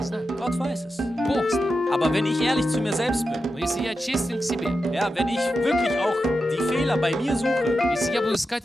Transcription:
Already playing: F3 C5
0.12 A4
0.29 G4, djembe tone
0.38 djembe slap
0.47 F3, djembe bass
0.64 D5, djembe slap, djembe tone
0.99 A#3, djembe tone, djembe bass
1.08 djembe slap
1.16 D4 F5, djembe slap
1.25 djembe slap
1.35 A4, djembe slap, djembe tone
1.52 F4 G4 F5, djembe bass
1.62 djembe slap
1.70 F4, djembe tone
1.87 C5, djembe slap
2.04 D#3 D#4, djembe slap, djembe tone, djembe bass
2.22 G4
2.39 F4, djembe tone
2.49 djembe slap
2.56 D#3, djembe bass
2.74 C5, djembe slap, djembe tone
2.92 djembe slap
3.09 A#3, djembe slap, djembe tone, djembe bass
3.18 djembe slap
3.26 F5
3.34 djembe slap
3.44 djembe tone
3.62 F4 F5, djembe slap, djembe bass
3.70 djembe slap
3.79 djembe tone
3.96 C5
4.14 F3, djembe slap, djembe tone, djembe bass
4.23 djembe slap
4.32 A4, djembe slap
4.41 djembe slap
4.49 G4, djembe tone
4.59 djembe slap
4.65 F3, djembe bass
4.83 D5, djembe tone
5.01 djembe slap
5.11 djembe slap
5.19 A#3, djembe tone, djembe bass
5.29 djembe slap
5.36 C5 F5, djembe slap
5.46 djembe slap
5.53 A#4, djembe slap, djembe tone
5.71 F4 F5, djembe bass
5.80 djembe slap
5.86 D5, djembe tone
6.05 A4 C5, djembe slap
6.24 D#3 A#4, djembe slap, djembe tone, djembe bass
6.41 G4 A#4
6.57 F4 A4, djembe tone
6.69 djembe slap
6.74 D#3 A#4
6.78 djembe bass
6.94 C5, djembe slap, djembe tone
7.13 djembe slap
7.28 A#3, djembe tone, djembe bass
7.39 djembe slap
7.44 C5 F5
7.48 djembe slap
7.57 djembe slap
7.61 A#4
7.67 djembe slap, djembe tone
7.79 F4 F5
7.84 djembe bass
7.96 D5
8.01 djembe tone
8.14 A4 C5, djembe slap
8.31 G4

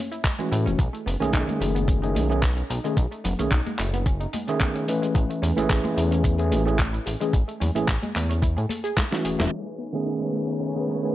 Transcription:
0.11 E4, closed hi-hat, shaker
0.24 G#3, kick, clap, closed hi-hat, shaker
0.39 E3 G#3 A3 C#4 F#4, closed hi-hat
0.52 A2 E4, open hi-hat, shaker
0.66 E1 C#4, closed hi-hat, shaker
0.79 B1 G#3, kick, closed hi-hat, shaker
0.93 A3, closed hi-hat
1.06 F#1 B3, open hi-hat, shaker
1.20 B1 D#3 A3 C#4 G#4, closed hi-hat, high conga, shaker
1.33 B1 D#4, kick, clap, closed hi-hat, shaker
1.47 G#3, closed hi-hat, high conga
1.60 F#1 A3, open hi-hat, shaker
1.75 B3, closed hi-hat, shaker
1.88 C#4, kick, closed hi-hat, shaker
2.02 D#3 A3 C#4 D#4 G#4, closed hi-hat
2.15 B1 G#3, open hi-hat, high conga, shaker
2.29 D#3 A3 C#4 G#4, shaker
2.42 B3, kick, clap, closed hi-hat, shaker
2.57 C#4, closed hi-hat
2.70 B1 D#4, open hi-hat, shaker
2.84 D#3 G#3 A3 C#4 G#4, closed hi-hat, shaker
2.97 B1 G#3, kick, closed hi-hat, shaker
3.11 A3, closed hi-hat
3.24 F#1 B3, open hi-hat, low conga, shaker
3.39 B1 D#3 A3 C#4 G#4, closed hi-hat, high conga, shaker
3.51 B1 D#4, kick, clap, closed hi-hat, shaker
3.66 G#3, closed hi-hat, high conga
3.79 F#1 A3, clap, open hi-hat, shaker
3.94 B3, closed hi-hat, shaker
4.06 C#4, kick, closed hi-hat, shaker
4.20 D#4, closed hi-hat
4.33 G#3, open hi-hat, high conga, shaker
4.48 D#3 A3 C#4 G#4, closed hi-hat, shaker
4.60 B3, kick, clap, closed hi-hat, shaker
4.75 C#4, closed hi-hat
4.88 E3 A3 C#4 D#4 B4, open hi-hat, shaker
5.02 G#3, closed hi-hat, shaker
5.15 A1 G#3, kick, closed hi-hat, shaker
5.30 A3, closed hi-hat
5.42 E2 C#4, open hi-hat, shaker
5.57 A1 E3 A3 C#4 E4 G#4, closed hi-hat, high conga, shaker
5.70 A1 G#4, kick, clap, closed hi-hat, shaker
5.84 G#3, closed hi-hat, high conga
5.96 E2 A3, open hi-hat, shaker
6.11 C#4, closed hi-hat, shaker
6.24 E4, kick, closed hi-hat, shaker
6.38 E3 A3 C#4 G#4, closed hi-hat
6.51 A1 G#3, open hi-hat, high conga, shaker
6.65 E3 A3 C#4 G#4, shaker
6.78 C#4, kick, clap, closed hi-hat, shaker
6.93 E4, closed hi-hat
7.06 A1 G#4, open hi-hat, shaker
7.20 E3 G#3 A3 C#4 G#4, closed hi-hat, shaker
7.33 A1 G#3, kick, closed hi-hat, shaker
7.48 A3, closed hi-hat
7.60 E2 C#4, open hi-hat, high conga, low conga, shaker
7.75 A1 E3 A3 C#4 E4 G#4, closed hi-hat, high conga, shaker
7.88 A1 G#4, kick, clap, closed hi-hat, shaker
8.02 G#3, closed hi-hat, high conga
8.15 E2 A3, clap, open hi-hat, shaker
8.29 C#4, closed hi-hat, shaker
8.42 E4, kick, closed hi-hat, shaker
8.57 A2 G#4, closed hi-hat
8.69 A4, open hi-hat, high conga, shaker
8.84 G#4, closed hi-hat, shaker
8.97 G#3, kick, snare, clap, closed hi-hat, shaker
9.11 E3 A3 C#4 E4 F#4, snare, closed hi-hat
9.25 E1 G#4, open hi-hat, shaker
9.39 E1 E4, snare, closed hi-hat, shaker
9.51 G#3 A3 D#4 B4 C#5 G#5
9.66 A3
9.78 B3, shaker
9.93 D#3 A3 B3 C#4 G#4, shaker
10.06 D#4, shaker
10.20 G#3
10.33 A3, shaker
10.47 B3, shaker
10.60 C#4, shaker
10.75 D#3 A3 B3 C#4 D#4 G#4
10.88 G#3, shaker
11.02 D#3 A3 B3 C#4 G#4, shaker

